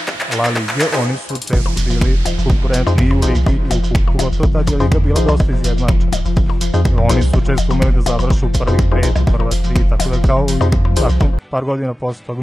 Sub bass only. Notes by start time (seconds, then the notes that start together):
0.32 D#1
0.45 F1
0.93 F2
1.53 F1
1.77 F1
2.26 D#1
2.38 F1
2.87 F2
3.22 G#1
3.35 C2
3.46 F1
3.71 F1
4.19 D#1
4.32 F1
4.80 F2
5.16 G#1
5.29 C2
5.40 F1
5.64 F1
6.13 D#1
6.25 F1
6.74 F2
7.09 G#1
7.22 C2
7.34 F1
7.58 F1
8.06 D#1
8.19 F1
8.67 F2
9.03 G#1
9.16 C2
9.27 F1
9.51 F1
10.00 D#1
10.12 F1
10.61 F2
10.96 G#1
11.09 C2
11.21 F1